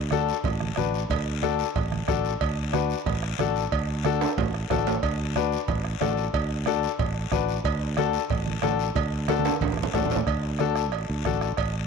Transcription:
Already playing: fretless electric bass D2
0.11 upright piano D4 F#4 A4, bombo rim, high conga, short guiro
0.29 short guiro
0.44 fretless electric bass A1, bombo low, cowbell, low conga, long guiro
0.60 bombo rim, high conga
0.76 fretless electric bass A1, upright piano D4 F#4 B4, bombo rim, high conga, short guiro
0.94 short guiro
1.10 fretless electric bass D2, bombo low, cowbell, low conga, long guiro
1.42 upright piano D4 F#4 A4, bombo rim, high conga, short guiro
1.59 short guiro
1.75 fretless electric bass A1, bombo low, cowbell, low conga, long guiro
1.92 bombo rim, high conga
2.08 fretless electric bass A1, upright piano D4 F#4 A4, bombo low, bombo rim, high conga, low conga, short guiro
2.25 short guiro
2.41 fretless electric bass D2, bombo low, cowbell, long guiro
2.73 upright piano D4 F#4 B4, bombo rim, high conga, short guiro
2.90 short guiro
3.06 fretless electric bass A1, bombo low, cowbell, low conga, long guiro
3.23 bombo rim
3.39 fretless electric bass A1, upright piano D4 F#4 A4, bombo rim, high conga, short guiro
3.56 short guiro
3.72 fretless electric bass D2, bombo low, cowbell, long guiro
4.04 upright piano D4 F#4 A4, bombo rim, high conga, short guiro
4.21 high timbale, short guiro
4.37 fretless electric bass A1, bombo low, cowbell, low conga, low timbale, long guiro
4.54 bombo rim
4.70 fretless electric bass A1, upright piano D4 F#4 A4, bombo low, bombo rim, high conga, low timbale, short guiro
4.87 low timbale, short guiro
5.03 fretless electric bass D2, bombo low, cowbell, long guiro
5.36 upright piano D4 F#4 B4, bombo rim, high conga, short guiro
5.52 short guiro
5.68 fretless electric bass A1, bombo low, cowbell, low conga, long guiro
5.84 bombo rim
6.00 fretless electric bass A1, upright piano D4 F#4 A4, bombo rim, high conga, low timbale, short guiro
6.17 short guiro
6.33 fretless electric bass D2, bombo low, cowbell, long guiro
6.66 upright piano D4 F#4 A4, bombo rim, high conga, short guiro
6.83 short guiro
6.99 fretless electric bass A1, bombo low, cowbell, low conga, long guiro
7.31 fretless electric bass A1, upright piano D4 F#4 B4, bombo low, bombo rim, high conga, short guiro
7.49 short guiro
7.64 fretless electric bass D2, bombo low, cowbell, long guiro
7.97 upright piano D4 F#4 A4, bombo rim, high conga, short guiro
8.13 short guiro
8.30 fretless electric bass A1, bombo low, cowbell, low conga, long guiro
8.46 high conga
8.62 fretless electric bass A1, upright piano D4 F#4 A4, bombo rim, high conga, low timbale, short guiro
8.79 short guiro
8.95 fretless electric bass D2, bombo low, cowbell, low conga, long guiro
9.28 upright piano D4 F#4 A4, bombo rim, high conga, high timbale, short guiro
9.39 high conga
9.45 high timbale, short guiro
9.51 high conga
9.61 fretless electric bass A1, bombo low, cowbell, high conga, high timbale, long guiro
9.72 low conga
9.77 bombo rim
9.83 low conga
9.94 fretless electric bass A1, upright piano D4 F#4 A4, bombo low, bombo rim, low conga, low timbale, short guiro
10.05 low conga
10.10 low timbale, short guiro
10.16 low conga
10.27 fretless electric bass D2, bombo low, bombo rim, cowbell, high conga, long guiro
10.59 upright piano D4 F#4 A4, bombo rim, high conga, short guiro
10.75 bombo rim, short guiro
10.92 fretless electric bass A1, bombo rim, cowbell, high conga, long guiro
11.09 fretless electric bass D2
11.25 fretless electric bass A1, upright piano D4 F#4 A4, bombo low, bombo rim, high conga, short guiro
11.41 bombo rim, short guiro
11.57 fretless electric bass A1, bombo low, bombo rim, cowbell, high conga, long guiro

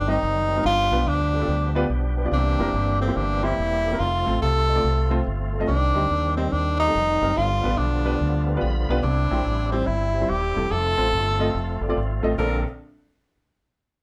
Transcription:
Already playing: fingered electric bass G1, tonewheel organ D#3 G3 C4, tenor saxophone D4
0.07 grand piano G3 C4 D#4 G4 D#5, tenor saxophone D#4
0.22 fingered electric bass F#1
0.49 grand piano G4 C5
0.56 grand piano G3 C4 D#4 G4 A#4
0.63 fingered electric bass G1, grand piano G2, tonewheel organ F3 G3 A#3 D4 G4, tenor saxophone F4
0.68 tonewheel organ B3
0.91 fingered electric bass B1, grand piano B3 D4 F4 G4 B4
1.07 fingered electric bass D2, tenor saxophone D4
1.33 grand piano G4 A4
1.40 grand piano B3 D4 F4 G4 A4
1.48 fingered electric bass D2
1.75 grand piano B3 D4 F4 G4 B4
1.90 fingered electric bass B1
2.17 grand piano G4 B4
2.24 grand piano B3 D4 F4 G4 D5
2.31 fingered electric bass C2, grand piano C3, tonewheel organ E3 G3 A#3 C4 G4, tenor saxophone D4
2.58 fingered electric bass F1, grand piano A#3 C4 E4 G4 A#4
2.74 fingered electric bass G1
3.00 tenor saxophone C4, grand piano G4 A4
3.07 grand piano A#3 C4 E4 G4 C5
3.16 fingered electric bass G1, tenor saxophone D4
3.42 grand piano A#3 C4 E4 G4 C5, tenor saxophone E4
3.58 fingered electric bass E1
3.84 grand piano G4 A4
3.92 grand piano A#3 C4 E4 G4 A#4
3.99 fingered electric bass F1, tonewheel organ G3 C4 F4, tenor saxophone F4
4.05 tonewheel organ A3
4.26 fingered electric bass A1, grand piano A3 C4 F4 A4 C5
4.42 fingered electric bass C2, tenor saxophone A4
4.68 grand piano A4 D#5
4.75 grand piano A3 C4 F4 A4 D5
4.84 fingered electric bass C2
5.10 grand piano A3 C4 F4 A4 C5
5.27 fingered electric bass G1
5.53 grand piano A4 C5
5.59 grand piano A3 C4 F4 A4 D#5
5.67 fingered electric bass C2, grand piano C3, tonewheel organ G3 C4 D4, tenor saxophone D4
5.72 tonewheel organ D#3
5.95 fingered electric bass D2, grand piano G3 C4 D#4 G4 C5
6.11 fingered electric bass D#2
6.37 grand piano G3 C4 D#4 G4 C5, tenor saxophone C4
6.52 fingered electric bass D#2, tenor saxophone D4
6.79 tenor saxophone D#4, grand piano G4 C5
6.87 grand piano G3 C4 D#4 G4 A4
6.95 fingered electric bass F1
7.22 fingered electric bass F#1, grand piano G3 C4 D#4 G4 A#4
7.36 fingered electric bass G1, grand piano G2, tonewheel organ D3 F3 G3 B3 E4, tenor saxophone F4
7.41 tonewheel organ F4
7.63 fingered electric bass A1, grand piano B3 D4 F4 G4 B4
7.77 fingered electric bass B1, tenor saxophone D4
8.05 grand piano B3 D4 F4 G4 B4
8.21 fingered electric bass D2
8.47 grand piano G4 B4
8.55 grand piano B3 D4 F4 G4 B4
8.61 fingered electric bass A#1, tonewheel organ B5
8.89 fingered electric bass B1, grand piano B3 D4 F4 G4 B4
9.02 fingered electric bass C2, grand piano C3, tonewheel organ G3 C4 E4, tenor saxophone D4
9.31 fingered electric bass A#1, grand piano G3 C4 E4 G4 C5
9.46 fingered electric bass A1
9.72 grand piano G3 C4 E4 G4 C5, tenor saxophone C4
9.87 fingered electric bass G1, tenor saxophone E4
10.14 grand piano G4 C5
10.21 grand piano G3 C4 E4 G4 C5
10.29 fingered electric bass D#1, tenor saxophone G4
10.56 fingered electric bass E1, grand piano G3 C4 E4 G4 A4
10.71 fingered electric bass F1, tonewheel organ A3 C4 E4, tenor saxophone A4
10.76 tonewheel organ F4
10.97 fingered electric bass A1, grand piano A3 C4 F4 A4 C5
11.12 fingered electric bass G1
11.39 grand piano A3 C4 F4 A4 D#5
11.54 fingered electric bass F1
11.81 fingered electric bass G1, grand piano A4 D5
11.89 grand piano A3 C4 F4 A4 D5
11.96 fingered electric bass G#1
12.23 fingered electric bass A1, grand piano A3 C4 F4 A4 D#5
12.38 fingered electric bass A#1, grand piano A#1 A#3 C4 D4 A4, tonewheel organ D3 A#3 C4 A4, tenor saxophone A#4

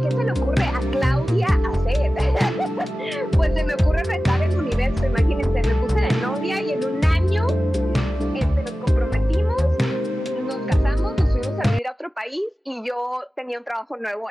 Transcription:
Already playing: fm bass C3, ambient pad C3 F3 A#3 G4 E5, soft synth lead C5
0.09 fm electric piano G3 C4 D4 F4 A#4, closed hi-hat
0.34 fm bass C2, fm electric piano G3 C4 D4 F4 A#4, closed hi-hat, cabasa
0.56 soft synth lead D5, snare, closed hi-hat, cabasa
0.81 fm electric piano G3 C4 D4 F4 A#4, closed hi-hat, cabasa
1.03 fm bass C3, kick, closed hi-hat
1.28 fm bass A#2, closed hi-hat, cabasa
1.47 fm bass F1, ambient pad D3 A3, fm electric piano G3 D4 E4 F4 A4, soft synth lead A4, kick, closed hi-hat, cabasa
1.73 fm bass F1, cabasa
1.94 fm bass C2, soft synth lead A4, closed hi-hat
2.19 fm bass C2, closed hi-hat, cabasa
2.40 fm electric piano G3 D4 E4 F4 A4, snare, closed hi-hat, cabasa
2.66 cabasa
2.86 closed hi-hat
3.12 closed hi-hat, cabasa
3.31 fm bass F1, fm electric piano G3 D4 E4 F4 G4, soft synth lead C5, kick, closed hi-hat, cabasa
3.58 cabasa
3.79 fm bass F1, kick, closed hi-hat
4.04 fm bass F2, closed hi-hat, cabasa
4.25 fm bass F2, soft synth lead D5, snare, closed hi-hat, cabasa
4.51 cabasa
4.72 fm bass F1, closed hi-hat
4.97 fm bass F1, closed hi-hat, cabasa
5.17 fm electric piano G3 D4 E4 F4 A4, soft synth lead A4, kick, closed hi-hat, cabasa
5.43 fm bass F1, cabasa
5.64 fm bass C2, soft synth lead A4, snare, closed hi-hat
5.89 fm bass C2, closed hi-hat, cabasa
6.08 fm electric piano G3 D4 E4 F4 A4, snare, closed hi-hat, cabasa
6.36 cabasa
6.57 closed hi-hat
6.82 closed hi-hat, cabasa
7.02 fm bass F2, soft synth lead C5, kick, closed hi-hat, cabasa
7.28 cabasa
7.48 fm electric piano G3 D4 E4 F4 A4, closed hi-hat
7.73 fm bass C2, fm electric piano G3 D4 E4 F4 A4, closed hi-hat, cabasa
7.95 soft synth lead D5, snare, closed hi-hat, cabasa
8.19 fm electric piano G3 D4 E4 F4 A4, cabasa
8.41 fm bass D2, kick, closed hi-hat
8.67 closed hi-hat, cabasa
8.86 fm bass G#1, ambient pad C3 G#3 A#3 D#4 G4, fm electric piano G#3 C4 D#4 G4 A#4, soft synth lead C5, kick, closed hi-hat, cabasa
9.12 fm bass G#1, cabasa
9.33 fm bass D#2, soft synth lead C5, closed hi-hat
9.58 fm bass D#2, closed hi-hat, cabasa
9.78 fm electric piano G#3 C4 D#4 G4 A#4, snare, closed hi-hat, cabasa
10.05 cabasa
10.26 closed hi-hat
10.51 closed hi-hat, cabasa
10.70 fm bass G#1, fm electric piano G#3 C4 D#4 G4 A#4, soft synth lead D#5, kick, closed hi-hat, cabasa
10.97 cabasa
11.18 fm bass G#1, kick, closed hi-hat
11.43 fm bass G#2, closed hi-hat, cabasa
11.64 fm bass G#2, soft synth lead F5, snare, closed hi-hat, cabasa

